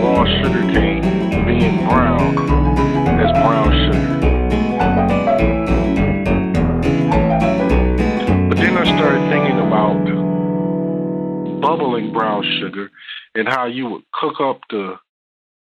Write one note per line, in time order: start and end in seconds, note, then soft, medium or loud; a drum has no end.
0.00 0.13 A2 loud
0.00 0.13 A2 medium
0.00 0.14 F#3 medium
0.00 0.15 E4 medium
0.00 0.69 C#5 medium
0.00 0.71 E5 loud
0.04 0.16 C#4 soft
0.04 muted upright bass stroke medium
0.15 0.49 E1 medium
0.15 0.71 E2 medium
0.15 0.42 A2 medium
0.15 0.43 G3 medium
0.44 0.71 A2 medium
0.44 0.62 E3 medium
0.44 0.72 F#3 medium
0.44 0.62 G3 medium
0.44 0.63 C#4 medium
0.44 0.61 E4 medium
0.62 0.74 C#4 soft
0.62 0.73 E4 medium
0.62 muted upright bass stroke medium
0.73 1.07 A1 loud
0.73 1.00 A2 medium
0.73 1.30 A2 medium
0.73 1.01 E3 medium
1.02 1.30 A2 medium
1.02 1.20 E3 medium
1.02 1.30 F#3 medium
1.02 1.21 G3 medium
1.02 1.21 C4 medium
1.02 1.19 E4 medium
1.20 1.32 C4 medium
1.20 1.31 E4 medium
1.20 muted upright bass stroke medium
1.31 1.65 E1 medium
1.31 1.88 E2 medium
1.31 1.58 A2 medium
1.31 1.59 G3 loud
1.60 1.88 A2 medium
1.60 1.78 E3 medium
1.60 1.88 F#3 medium
1.60 1.78 G3 medium
1.60 1.79 C4 loud
1.60 1.77 E4 medium
1.78 1.90 C4 medium
1.78 1.89 E4 medium
1.78 muted upright bass stroke medium
1.90 2.23 E1 loud
1.90 2.17 E2 medium
1.90 2.46 E2 medium
1.90 2.17 B2 loud
2.18 2.46 E2 medium
2.18 2.46 C#3 medium
2.18 2.47 G#3 medium
2.18 2.47 B3 medium
2.18 2.48 E4 medium
2.37 2.48 C#6 loud
2.37 muted upright bass stroke medium
2.47 2.81 B1 medium
2.47 2.75 E2 medium
2.47 3.04 B2 medium
2.47 2.75 D3 loud
2.47 2.66 B5 medium
2.65 2.76 G#5 medium
2.76 3.04 E2 medium
2.76 3.04 C#3 loud
2.76 2.94 D3 medium
2.76 2.94 G#3 loud
2.76 2.95 B3 medium
2.76 2.93 E4 medium
2.76 2.94 B5 medium
2.94 3.06 B3 soft
2.94 3.05 E4 medium
2.94 3.06 G#5 medium
2.94 muted upright bass stroke medium
3.06 3.39 E1 medium
3.06 3.33 E2 medium
3.06 3.62 E2 medium
3.06 3.33 B2 medium
3.06 3.24 F#5 medium
3.24 3.34 E5 medium
3.35 3.62 E2 medium
3.35 3.62 C#3 loud
3.35 3.52 D3 medium
3.35 3.53 G#3 medium
3.35 3.53 B3 medium
3.35 3.51 E4 medium
3.35 4.20 E5 loud
3.52 3.65 B3 medium
3.52 3.63 E4 medium
3.52 muted upright bass stroke medium
3.63 3.97 B1 medium
3.63 3.91 E2 medium
3.63 4.20 B2 medium
3.63 3.91 D3 medium
3.92 4.20 E2 medium
3.92 4.20 C#3 medium
3.92 4.10 D3 medium
3.92 4.10 G#3 medium
3.92 4.11 B3 medium
3.92 4.09 E4 medium
4.10 4.23 B3 medium
4.10 4.21 E4 medium
4.10 muted upright bass stroke medium
4.22 4.55 B1 loud
4.22 4.78 B2 medium
4.22 4.49 B2 medium
4.22 4.49 F#3 medium
4.50 4.78 B2 medium
4.50 4.68 D#3 medium
4.50 4.78 G#3 medium
4.50 4.68 A3 medium
4.50 4.69 B3 medium
4.50 4.68 F#4 medium
4.69 4.81 B3 soft
4.69 4.79 F#4 medium
4.69 muted upright bass stroke medium
4.76 4.97 F#5 loud
4.76 4.78 G#5 medium
4.80 5.13 F#1 medium
4.80 5.36 F#2 medium
4.80 5.07 B2 medium
4.80 5.07 A3 loud
4.80 4.98 A5 loud
4.97 5.08 D#5 medium
4.97 5.08 G5 medium
5.08 5.36 B2 medium
5.08 5.37 D#3 medium
5.08 5.36 G#3 medium
5.08 5.38 B3 medium
5.08 5.38 F#4 medium
5.08 5.26 B4 medium
5.08 5.27 D5 medium
5.27 5.81 C#5 medium
5.27 5.83 E5 loud
5.27 muted upright bass stroke medium
5.38 5.52 A1 loud
5.38 5.94 A2 medium
5.38 5.65 A2 medium
5.38 5.65 E3 loud
5.58 muted upright bass stroke medium
5.66 5.83 A1 medium
5.66 5.94 A2 medium
5.66 5.84 E3 medium
5.66 5.94 F#3 medium
5.66 5.85 G3 medium
5.66 5.85 C#4 medium
5.66 5.83 E4 medium
5.84 5.96 C#4 soft
5.84 5.95 E4 medium
5.84 muted upright bass stroke medium
5.96 6.12 G1 medium
5.96 6.24 G2 medium
5.96 6.23 A2 medium
5.96 6.23 G3 loud
6.15 muted upright bass stroke medium
6.25 6.41 F#1 medium
6.25 6.53 F#2 medium
6.25 6.52 A2 medium
6.25 6.52 F#3 medium
6.43 muted upright bass stroke medium
6.54 6.87 E1 medium
6.54 6.81 E2 medium
6.54 7.10 E2 loud
6.54 6.81 B2 loud
6.83 7.10 E2 medium
6.83 7.10 C#3 medium
6.83 7.00 D3 medium
6.83 7.01 G#3 medium
6.83 7.01 B3 medium
6.83 7.00 E4 loud
7.01 7.13 B3 soft
7.01 7.12 E4 medium
7.01 muted upright bass stroke medium
7.07 7.28 C#5 medium
7.07 7.10 G#5 medium
7.11 7.45 A1 loud
7.11 7.68 A2 medium
7.11 7.39 A2 medium
7.11 7.39 E3 loud
7.11 7.29 A5 loud
7.30 7.40 E5 medium
7.30 7.41 G5 medium
7.40 7.68 A2 medium
7.40 7.58 E3 medium
7.40 7.68 F#3 loud
7.40 7.58 G3 medium
7.40 7.58 C#4 medium
7.40 7.57 E4 loud
7.40 7.58 C#5 medium
7.40 7.59 E5 medium
7.58 7.70 C#4 soft
7.58 7.69 E4 medium
7.58 8.13 G4 medium
7.58 8.15 B4 medium
7.58 muted upright bass stroke medium
7.69 8.03 B1 loud
7.69 8.25 B2 medium
7.69 7.97 B2 medium
7.69 7.97 F#3 medium
7.98 8.25 B2 medium
7.98 8.16 D#3 medium
7.98 8.26 G#3 medium
7.98 8.16 A3 medium
7.98 8.16 B3 medium
7.98 8.15 F#4 medium
8.17 8.28 B3 soft
8.17 8.27 F#4 medium
8.17 muted upright bass stroke medium
8.27 8.83 F#2 medium
8.27 8.61 F#2 medium
8.27 8.54 B2 medium
8.27 8.54 A3 medium
8.56 8.83 B2 medium
8.56 8.74 D#3 medium
8.56 8.84 G#3 medium
8.56 8.74 A3 medium
8.56 8.75 B3 medium
8.56 8.73 F#4 medium
8.74 8.86 B3 medium
8.74 8.85 F#4 medium
8.74 muted upright bass stroke medium
8.84 12.67 E2 medium
8.84 12.63 E2 loud
8.84 12.67 B2 medium
8.84 12.67 D3 loud
8.84 12.66 E3 medium
8.84 12.67 F#3 loud
8.84 12.68 G#3 medium
8.84 12.68 B3 medium
8.84 12.68 D4 loud
8.84 12.68 E4 loud
8.88 12.68 G#4 loud
8.99 9.01 A#4 medium
9.04 9.32 B4 loud
9.32 9.43 D5 medium
9.43 9.61 G4 medium
9.61 12.63 G#3 medium
9.61 12.63 E4 medium